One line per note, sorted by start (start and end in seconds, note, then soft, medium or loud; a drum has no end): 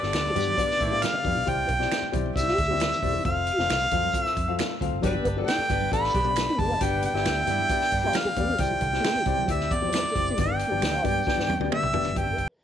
0.00 0.10 G1 medium
0.00 0.31 G2 medium
0.00 0.34 B3 medium
0.00 0.26 B3 medium
0.00 0.34 D4 medium
0.00 0.26 D4 medium
0.00 0.26 G4 medium
0.00 0.34 A4 medium
0.00 1.04 D5 loud
0.00 0.26 D5 medium
0.00 snare soft
0.13 0.29 D2 medium
0.13 finger snap medium
0.13 snare loud
0.13 closed hi-hat medium
0.13 muted conga soft
0.25 muted conga soft
0.35 0.52 G2 loud
0.35 0.51 B3 medium
0.35 0.77 B3 medium
0.35 0.77 D4 medium
0.35 0.51 D4 medium
0.35 0.51 G4 medium
0.35 0.77 G4 medium
0.35 0.51 D5 loud
0.35 closed hi-hat medium
0.35 high conga medium
0.35 low conga medium
0.48 high conga medium
0.57 0.81 B3 medium
0.57 0.81 D4 medium
0.57 0.81 G4 medium
0.57 0.81 D5 medium
0.57 kick medium
0.57 closed hi-hat loud
0.68 muted fingered electric bass stroke soft
0.68 snare soft
0.68 muted conga soft
0.80 1.04 A2 medium
0.80 0.98 A3 medium
0.80 0.98 C4 medium
0.80 0.98 E4 medium
0.80 kick loud
0.80 closed hi-hat medium
0.91 1.15 B3 medium
0.91 1.15 D4 medium
0.91 1.15 G4 medium
0.91 1.15 F5 medium
0.91 high conga soft
1.02 1.51 F5 loud
1.02 finger snap medium
1.02 snare loud
1.02 closed hi-hat loud
1.02 high conga medium
1.14 muted conga soft
1.24 1.33 F2 loud
1.24 1.40 B3 medium
1.24 1.40 D4 medium
1.24 1.40 G4 medium
1.24 1.40 D5 medium
1.24 kick medium
1.24 open hi-hat medium
1.24 high conga medium
1.24 low conga medium
1.35 1.44 B1 medium
1.45 1.63 C2 loud
1.45 2.09 C3 medium
1.45 1.70 C4 medium
1.45 1.70 E4 medium
1.45 1.70 G4 medium
1.45 1.70 D5 medium
1.45 2.15 G5 loud
1.45 kick loud
1.45 closed hi-hat loud
1.45 muted conga soft
1.45 low conga medium
1.58 muted conga soft
1.69 1.85 B1 medium
1.69 kick medium
1.69 closed hi-hat medium
1.79 2.03 C4 medium
1.79 2.03 E4 medium
1.79 2.03 G4 medium
1.79 2.04 D5 medium
1.79 snare soft
1.91 finger snap medium
1.91 snare medium
1.91 closed hi-hat medium
2.02 muted fingered electric bass stroke soft
2.02 muted conga soft
2.12 2.29 B1 loud
2.12 2.29 C4 medium
2.12 2.29 E4 medium
2.12 2.29 G4 medium
2.12 2.29 D5 medium
2.12 kick loud
2.12 closed hi-hat medium
2.12 high conga medium
2.12 low conga medium
2.26 high conga medium
2.35 2.52 C2 loud
2.35 2.59 C4 medium
2.35 2.59 E4 medium
2.35 2.59 G4 medium
2.35 2.59 D5 medium
2.35 3.21 E5 loud
2.35 kick loud
2.35 closed hi-hat medium
2.47 snare soft
2.47 muted conga soft
2.58 2.91 D2 medium
2.58 kick loud
2.58 closed hi-hat medium
2.69 2.93 C4 medium
2.69 2.93 E4 medium
2.69 2.93 G4 medium
2.69 2.93 D5 medium
2.69 high conga soft
2.80 finger snap medium
2.80 snare loud
2.80 closed hi-hat loud
2.80 muted conga soft
2.80 high conga medium
2.92 muted conga soft
3.02 3.19 E1 medium
3.02 3.18 C4 medium
3.02 3.19 E4 medium
3.02 3.19 G4 medium
3.02 3.19 D5 medium
3.02 kick medium
3.02 open hi-hat medium
3.02 high conga medium
3.02 low conga medium
3.25 3.49 F1 loud
3.25 3.49 C4 medium
3.25 3.49 F4 medium
3.25 3.49 A4 medium
3.25 4.23 F5 loud
3.25 3.49 F5 medium
3.25 kick loud
3.25 closed hi-hat loud
3.25 low conga medium
3.47 closed hi-hat medium
3.58 3.66 F1 medium
3.58 3.82 C4 medium
3.58 3.82 F4 medium
3.58 3.82 A4 medium
3.58 3.82 F5 medium
3.58 snare soft
3.70 3.86 C2 medium
3.70 finger snap loud
3.70 snare medium
3.70 closed hi-hat medium
3.70 muted conga soft
3.81 muted conga soft
3.91 4.08 F2 loud
3.91 4.08 C4 medium
3.91 4.08 F4 medium
3.91 4.08 A4 medium
3.91 4.08 F5 medium
3.91 kick loud
3.91 closed hi-hat medium
3.91 high conga medium
3.91 low conga medium
4.04 high conga medium
4.14 4.38 C4 medium
4.14 4.38 F4 medium
4.14 4.38 A4 medium
4.14 4.38 F5 loud
4.14 kick loud
4.14 closed hi-hat medium
4.23 4.77 E5 loud
4.23 muted fingered electric bass stroke soft
4.23 snare soft
4.23 muted conga soft
4.37 4.61 F2 medium
4.37 kick loud
4.37 closed hi-hat medium
4.47 4.72 C4 medium
4.47 4.72 F4 medium
4.47 4.72 A4 medium
4.47 4.71 F5 medium
4.47 high conga soft
4.59 finger snap loud
4.59 snare loud
4.59 closed hi-hat loud
4.59 high conga medium
4.81 4.89 D2 medium
4.81 4.97 C4 medium
4.81 4.97 F4 medium
4.81 4.97 A4 medium
4.81 4.97 F5 medium
4.81 kick medium
4.81 closed hi-hat medium
4.81 high conga medium
4.81 low conga medium
4.92 5.00 F#1 medium
5.02 5.19 G1 loud
5.02 5.66 G2 medium
5.02 5.26 B3 medium
5.02 5.26 D4 medium
5.02 5.35 D4 loud
5.02 5.26 G4 medium
5.02 5.35 G4 loud
5.02 5.35 B4 loud
5.02 5.27 D5 medium
5.02 kick loud
5.02 closed hi-hat loud
5.02 low conga medium
5.14 muted conga soft
5.25 5.41 G1 medium
5.25 kick medium
5.25 closed hi-hat medium
5.36 5.60 B3 medium
5.36 5.68 B3 medium
5.36 5.60 D4 medium
5.36 5.69 D4 medium
5.36 5.60 G4 medium
5.36 5.68 A4 medium
5.36 5.60 D5 medium
5.48 5.89 G5 loud
5.48 finger snap loud
5.48 snare loud
5.48 closed hi-hat medium
5.58 muted fingered electric bass stroke soft
5.70 5.86 G1 medium
5.70 5.86 B3 medium
5.70 5.88 D4 medium
5.70 5.86 D4 medium
5.70 5.86 G4 medium
5.70 5.88 G4 medium
5.70 5.88 B4 medium
5.70 5.86 D5 medium
5.70 kick loud
5.70 closed hi-hat medium
5.70 high conga medium
5.70 low conga medium
5.82 high conga medium
5.92 6.08 A1 loud
5.92 6.16 B3 medium
5.92 6.16 D4 medium
5.92 6.10 D4 loud
5.92 6.10 F4 medium
5.92 6.16 G4 medium
5.92 6.10 A4 loud
5.92 6.16 D5 medium
5.92 6.62 B5 loud
5.92 kick loud
5.92 closed hi-hat medium
5.92 muted conga soft
6.04 snare soft
6.12 6.47 B1 medium
6.12 6.31 B3 medium
6.12 6.32 D4 medium
6.12 6.32 G4 medium
6.12 kick loud
6.12 closed hi-hat medium
6.24 6.49 B3 medium
6.24 6.49 D4 medium
6.24 6.49 G4 medium
6.24 6.49 D5 medium
6.24 high conga soft
6.36 finger snap medium
6.36 snare loud
6.36 closed hi-hat medium
6.36 high conga medium
6.58 6.75 F#1 medium
6.58 6.74 B3 medium
6.58 6.75 D4 medium
6.58 6.74 G4 medium
6.58 6.75 D5 medium
6.58 6.84 A5 loud
6.58 kick loud
6.58 open hi-hat medium
6.58 high conga medium
6.58 low conga medium
6.81 7.05 G1 loud
6.81 7.44 G2 medium
6.81 7.13 G3 loud
6.81 7.05 B3 medium
6.81 7.13 B3 loud
6.81 7.12 D4 loud
6.81 7.05 D4 medium
6.81 7.05 G4 medium
6.81 7.05 D5 medium
6.81 7.04 G5 loud
6.81 kick loud
6.81 closed hi-hat loud
6.81 muted conga soft
6.81 low conga medium
6.92 muted conga soft
7.02 8.20 G5 loud
7.02 closed hi-hat medium
7.13 7.27 G1 medium
7.13 7.46 G3 medium
7.13 7.46 B3 medium
7.13 7.38 B3 medium
7.13 7.38 D4 medium
7.13 7.46 E4 medium
7.13 7.38 G4 medium
7.13 7.38 D5 medium
7.13 snare soft
7.25 7.42 D2 medium
7.25 finger snap loud
7.25 snare loud
7.25 closed hi-hat medium
7.25 muted conga soft
7.47 7.63 G2 medium
7.47 7.90 G3 medium
7.47 7.63 B3 medium
7.47 7.90 B3 medium
7.47 7.63 D4 medium
7.47 7.90 E4 loud
7.47 7.63 G4 medium
7.47 7.64 D5 medium
7.47 closed hi-hat medium
7.47 high conga medium
7.47 low conga medium
7.60 high conga medium
7.69 7.94 B3 medium
7.69 7.94 D4 medium
7.69 7.94 G4 medium
7.69 7.94 D5 loud
7.69 kick loud
7.69 closed hi-hat medium
7.80 muted fingered electric bass stroke soft
7.80 snare soft
7.80 muted conga soft
7.91 8.08 G2 medium
7.91 8.10 G3 medium
7.91 8.10 B3 medium
7.91 8.10 D4 medium
7.91 kick medium
7.91 closed hi-hat medium
8.03 8.28 B3 medium
8.03 8.28 D4 medium
8.03 8.28 G4 medium
8.03 8.28 D5 medium
8.03 high conga soft
8.13 finger snap loud
8.13 snare loud
8.13 closed hi-hat loud
8.13 high conga medium
8.18 8.63 F5 loud
8.25 muted fingered electric bass stroke soft
8.25 muted conga soft
8.36 8.53 E2 medium
8.36 8.53 B3 medium
8.36 8.53 D4 medium
8.36 8.53 G4 medium
8.36 8.53 D5 medium
8.36 kick loud
8.36 closed hi-hat medium
8.36 high conga medium
8.36 low conga medium
8.58 8.75 C2 loud
8.58 9.22 C3 medium
8.58 8.83 C4 medium
8.58 8.83 E4 medium
8.58 8.83 G4 medium
8.58 8.83 D5 medium
8.58 9.53 G5 loud
8.58 kick loud
8.58 closed hi-hat loud
8.58 low conga medium
8.70 muted conga soft
8.81 8.97 C2 medium
8.81 kick medium
8.81 closed hi-hat medium
8.92 9.16 C4 medium
8.92 9.16 E4 medium
8.92 9.17 G4 medium
8.92 9.17 D5 medium
8.92 snare soft
9.04 finger snap loud
9.04 snare loud
9.04 closed hi-hat medium
9.04 muted conga soft
9.16 muted fingered electric bass stroke soft
9.26 9.42 C2 medium
9.26 9.42 C4 medium
9.26 9.42 E4 medium
9.26 9.42 G4 medium
9.26 9.42 D5 loud
9.26 kick loud
9.26 closed hi-hat medium
9.26 high conga medium
9.26 low conga medium
9.38 high conga medium
9.48 9.71 D2 loud
9.48 9.72 C4 medium
9.48 9.72 E4 medium
9.48 9.72 G4 medium
9.48 9.72 D5 medium
9.48 9.75 E5 medium
9.48 kick medium
9.48 closed hi-hat loud
9.48 muted conga soft
9.60 snare soft
9.71 10.03 E2 medium
9.71 10.39 D5 loud
9.71 kick loud
9.71 closed hi-hat medium
9.82 10.05 C4 medium
9.82 10.06 E4 medium
9.82 10.05 G4 medium
9.82 10.06 D5 medium
9.82 high conga soft
9.92 finger snap loud
9.92 snare loud
9.92 closed hi-hat loud
9.92 muted conga soft
9.92 high conga medium
10.05 muted conga soft
10.15 10.32 F#1 medium
10.15 10.31 C4 medium
10.15 10.31 E4 medium
10.15 10.31 G4 medium
10.15 10.31 D5 medium
10.15 kick medium
10.15 closed hi-hat medium
10.15 high conga medium
10.15 low conga medium
10.37 10.62 G1 loud
10.37 11.01 G2 medium
10.37 10.62 B3 medium
10.37 10.62 D4 medium
10.37 10.62 G4 medium
10.37 10.62 D5 medium
10.37 11.69 G5 loud
10.37 kick loud
10.37 closed hi-hat loud
10.37 muted conga soft
10.37 low conga medium
10.49 muted conga soft
10.59 closed hi-hat medium
10.71 10.79 G1 medium
10.71 10.95 B3 medium
10.71 10.95 D4 medium
10.71 10.95 G4 medium
10.71 10.95 D5 medium
10.82 10.98 D2 medium
10.82 finger snap medium
10.82 snare medium
10.82 closed hi-hat medium
10.94 muted conga soft
11.04 11.21 G2 loud
11.04 11.20 B3 medium
11.04 11.20 D4 medium
11.04 11.20 G4 medium
11.04 11.20 D5 medium
11.04 kick loud
11.04 closed hi-hat medium
11.04 high conga medium
11.04 low conga medium
11.16 high conga medium
11.27 11.51 B3 medium
11.27 11.51 D4 medium
11.27 11.51 G4 medium
11.27 11.51 D5 loud
11.27 kick loud
11.27 snare medium
11.27 muted conga soft
11.38 11.46 G2 medium
11.38 snare medium
11.38 muted conga soft
11.49 11.57 E2 medium
11.49 high tom medium
11.60 11.68 D2 medium
11.60 11.84 B3 medium
11.60 11.84 D4 medium
11.60 11.84 G4 medium
11.60 11.84 D5 medium
11.60 high tom medium
11.60 high conga soft
11.72 12.19 E5 loud
11.72 finger snap medium
11.72 mid tom loud
11.72 muted conga soft
11.72 high conga medium
11.82 11.91 C2 medium
11.82 mid tom medium
11.94 12.02 F1 medium
11.94 12.10 B3 medium
11.94 12.10 D4 medium
11.94 12.10 G4 medium
11.94 12.10 D5 loud
11.94 floor tom loud
11.94 high conga medium
11.94 low conga medium
12.05 12.13 F#1 medium
12.05 floor tom medium
12.16 12.32 G1 medium
12.16 12.48 G2 medium
12.16 12.40 B3 medium
12.16 12.40 D4 medium
12.16 12.40 G4 medium
12.16 12.40 D5 medium
12.16 12.48 G5 loud
12.16 kick loud
12.16 closed hi-hat medium
12.16 muted conga soft
12.28 muted conga soft
12.38 12.48 G1 medium
12.38 kick medium
12.38 closed hi-hat medium